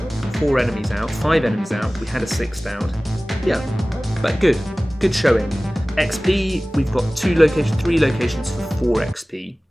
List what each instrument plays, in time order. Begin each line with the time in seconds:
Already playing: analog synth pad A3 C4, ambient pad E4 A4 E5 G5
0.10 analog synth bass A1, acid bass A2, closed hi-hat, open hi-hat
0.23 acid bass A2, finger snap, snare
0.35 acid bass A3, kick, snare, clap, closed hi-hat
0.48 acid bass C4, closed hi-hat
0.59 analog synth bass A1, acid bass G2, closed hi-hat, mid tom, open hi-hat
0.72 acid bass G3, closed hi-hat
0.84 acid bass A2, kick, snare, closed hi-hat
0.90 snare, closed hi-hat
0.97 snare, closed hi-hat
1.03 snare, closed hi-hat
1.09 analog synth bass A1, acid bass A2, snare, clap, closed hi-hat, mid tom, open hi-hat
1.21 acid bass A3, kick, snare, closed hi-hat
1.33 acid bass C3, snare
1.46 acid bass A2, snare
1.58 acid bass G3
1.71 acid bass A2, snare
1.82 acid bass A2, analog synth pad G3 G4, kick, closed hi-hat, crash, cabasa
1.95 finger snap, snare, closed hi-hat
2.07 analog synth bass A1, acid bass A2, closed hi-hat, open hi-hat, cabasa
2.20 finger snap, snare, closed hi-hat, cabasa
2.26 ambient pad D5
2.31 kick, snare, clap, closed hi-hat, cabasa
2.44 snare, closed hi-hat
2.56 analog synth bass A1, closed hi-hat, open hi-hat, cabasa
2.69 closed hi-hat, cabasa
2.81 acid bass C3, kick, closed hi-hat, cabasa
2.93 acid bass A2, snare, closed hi-hat
3.05 analog synth bass A1, acid bass A2, closed hi-hat, open hi-hat, cabasa
3.18 closed hi-hat, cabasa
3.30 acid bass A3, kick, snare, clap, closed hi-hat, cabasa
3.43 acid bass C4, snare, closed hi-hat, mid tom
3.54 analog synth bass A1, acid bass C4, closed hi-hat, open hi-hat, cabasa
3.67 acid bass A2, snare, closed hi-hat, mid tom, cabasa
3.79 kick, closed hi-hat, cabasa
3.92 acid bass C4, finger snap, closed hi-hat
4.04 analog synth bass A1, acid bass A2, closed hi-hat, open hi-hat, cabasa
4.16 acid bass A2, finger snap, cabasa
4.28 acid bass A3, kick, snare, clap, closed hi-hat, cabasa
4.41 acid bass C4, closed hi-hat
4.53 analog synth bass A1, acid bass G2, closed hi-hat, open hi-hat, cabasa
4.66 acid bass G3, closed hi-hat, cabasa
4.77 acid bass A2, kick, snare, closed hi-hat, cabasa
4.90 closed hi-hat
5.02 analog synth bass A1, acid bass B2, closed hi-hat, mid tom, open hi-hat, cabasa
5.15 acid bass A2, closed hi-hat, cabasa
5.27 acid bass A2, kick, snare, clap, closed hi-hat, cabasa
5.39 acid bass C4, snare, closed hi-hat
5.51 analog synth bass A1, acid bass G2, snare, closed hi-hat, open hi-hat, cabasa
5.64 acid bass G3, closed hi-hat, mid tom, cabasa
5.76 acid bass A2, analog synth pad A4, kick, closed hi-hat, cabasa
5.89 finger snap, snare, closed hi-hat
6.00 analog synth bass A1, acid bass A2, closed hi-hat, open hi-hat, cabasa
6.13 finger snap, snare, closed hi-hat, cabasa
6.25 kick, snare, clap, closed hi-hat, cabasa
6.38 snare, closed hi-hat
6.49 analog synth bass A1, closed hi-hat, open hi-hat, cabasa
6.62 closed hi-hat, cabasa
6.74 acid bass C3, kick, closed hi-hat, cabasa
6.87 acid bass A2, snare, closed hi-hat
6.99 analog synth bass A1, acid bass A2, closed hi-hat, open hi-hat, cabasa
7.12 closed hi-hat, cabasa
7.23 acid bass A3, kick, snare, clap, closed hi-hat, cabasa
7.36 acid bass C4, snare, closed hi-hat, mid tom
7.48 analog synth bass A1, acid bass C4, closed hi-hat, open hi-hat, cabasa
7.61 acid bass A2, snare, closed hi-hat, mid tom, cabasa
7.72 kick, closed hi-hat, cabasa
7.85 acid bass C4, finger snap, closed hi-hat
7.97 analog synth bass A1, acid bass A2, closed hi-hat, open hi-hat, cabasa
8.10 acid bass A2, finger snap, snare, cabasa
8.22 acid bass A3, kick, snare, clap, closed hi-hat, cabasa
8.34 acid bass C4, closed hi-hat
8.46 analog synth bass A1, acid bass G2, closed hi-hat, open hi-hat, cabasa
8.59 acid bass G3, closed hi-hat, cabasa
8.71 acid bass A2, kick, snare, closed hi-hat, cabasa
8.84 closed hi-hat
8.95 analog synth bass A1, acid bass B2, clap, closed hi-hat, mid tom, open hi-hat, cabasa
9.08 acid bass A2, kick, closed hi-hat, cabasa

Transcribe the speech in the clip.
four enemies out, five enemies out. We had a sixth out. Yeah, but good, good showing. XP, we've got two locations, three locations for four XP.